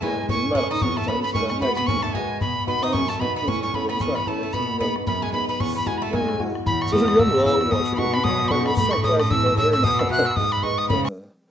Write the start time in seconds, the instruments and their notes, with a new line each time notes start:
0.02 bouzouki G#3, upright piano E4 G#4 B4, tin whistle G#5, bodhran
0.29 upright piano A2, bouzouki C#4, tin whistle C#6, bodhran
0.55 upright piano C#4 A4 B4, bouzouki C#4, tin whistle C#6, bodhran
0.71 bouzouki D#4, tin whistle D#6, bodhran
0.82 upright piano E2, bouzouki C#4, tin whistle C#6, bodhran
0.97 bouzouki A3, tin whistle A5, bodhran
1.08 bouzouki B3, upright piano C#4 A4 B4, tin whistle B5, bodhran
1.16 bodhran
1.22 bouzouki B3, tin whistle B5
1.33 upright piano G#2, bouzouki C#4, tin whistle C#6, bodhran
1.48 bouzouki C#4, tin whistle C#6, bodhran
1.60 bouzouki B3, upright piano F#4 G#4 B4, tin whistle B5, bodhran
1.75 bouzouki B3, tin whistle B5, bodhran
1.87 upright piano D#2, bouzouki C#4, tin whistle C#6, bodhran
2.02 bouzouki A3, tin whistle A5, bodhran
2.13 bouzouki G#3, upright piano F#4 G#4 B4, tin whistle G#5, bodhran
2.23 bodhran
2.41 upright piano B2, bouzouki B3, tin whistle B5, bodhran
2.67 bouzouki B3, upright piano D#4 F#4 B4, tin whistle B5, bodhran
2.83 bouzouki D#4, tin whistle D#6, bodhran
2.93 upright piano F#2, bouzouki C#4, tin whistle C#6, bodhran
3.09 bouzouki A3, tin whistle A5, bodhran
3.20 bouzouki B3, upright piano D#4 F#4 B4, tin whistle B5, bodhran
3.29 bodhran
3.36 bouzouki B3, tin whistle B5
3.48 upright piano A2, bouzouki C#4, tin whistle C#6, bodhran
3.63 bouzouki C#4, tin whistle C#6
3.73 bouzouki B3, upright piano C#4 E4 A4, tin whistle B5, bodhran
3.89 bouzouki B3, tin whistle B5, bodhran
4.00 upright piano E2, bouzouki C#4, tin whistle C#6, bodhran
4.15 bouzouki B3, tin whistle B5, bodhran
4.27 bouzouki A3, upright piano C#4 E4 A4, tin whistle A5, bodhran
4.35 bodhran
4.43 bouzouki A3
4.53 upright piano B2, bouzouki B3, tin whistle B5, bodhran
4.80 upright piano B3 D#4 G#4, bouzouki B3, tin whistle B5, bodhran
4.96 bodhran
5.07 upright piano F#2, bouzouki B3, tin whistle B5, bodhran
5.22 bouzouki G#3, tin whistle G#5, bodhran
5.33 upright piano B3 D#4 G#4, bouzouki B3, tin whistle B5, bodhran
5.41 bodhran
5.49 bouzouki B3, tin whistle B5
5.60 upright piano E2, bouzouki C#4, tin whistle C#6, bodhran
5.75 bouzouki B3, tin whistle B5
5.86 upright piano G#3 E4 F#4, bouzouki G#3, tin whistle G#5, bodhran
5.98 tin whistle B5
6.02 bouzouki A3, tin whistle A5, bodhran
6.13 upright piano B1, bouzouki G#3, tin whistle G#5, bodhran
6.29 bodhran
6.39 upright piano G#3 E4 F#4, bodhran
6.48 bodhran
6.55 bodhran
6.66 cello E2, upright piano E3, tin whistle B5, bodhran
6.81 tin whistle C#6, bodhran
6.87 bodhran
6.92 upright piano B3 E4 G#4, tin whistle D#6, bodhran
7.08 bodhran
7.18 upright piano B2, tin whistle E6, bodhran
7.27 bodhran
7.35 bodhran
7.45 upright piano B3 E4 G#4, tin whistle E6, bodhran
7.61 bodhran
7.71 upright piano B2, cello B2, tin whistle D#6, bodhran
7.93 tin whistle B5, bodhran
7.97 upright piano B3 D#4 F#4, tin whistle C#6, bodhran
8.14 tin whistle B5, bodhran
8.24 upright piano F#3, tin whistle D#6, bodhran
8.32 bodhran
8.40 bodhran
8.48 upright piano B3 D#4 F#4, tin whistle B5 C#6, bodhran
8.66 tin whistle B5, bodhran
8.77 cello A2, upright piano A3, tin whistle B5, bodhran
8.91 tin whistle C#6, bodhran
8.99 bodhran
9.03 upright piano G#4 A4 C#5, tin whistle D#6, bodhran
9.19 tin whistle D#6, bodhran
9.30 upright piano E3, tin whistle E6, bodhran
9.39 bodhran
9.46 bodhran
9.56 upright piano G#4 A4 C#5, tin whistle E6, bodhran
9.73 tin whistle E6, bodhran
9.83 cello B2, upright piano B3, tin whistle D#6, bodhran
9.99 tin whistle E6, bodhran
10.05 bodhran
10.10 upright piano F#4 B4 E5, tin whistle F#6, bodhran
10.25 tin whistle E6, bodhran
10.31 bodhran
10.36 cello G#2, upright piano G#3, tin whistle D#6, bodhran
10.45 bodhran
10.52 tin whistle B5, bodhran
10.63 upright piano G#4 B4 D#5, tin whistle C#6, bodhran
10.78 tin whistle D#6, bodhran
10.89 cello C#3, upright piano C#3, bouzouki B3, tin whistle B5, bodhran
11.05 bouzouki C#4, tin whistle C#6, bodhran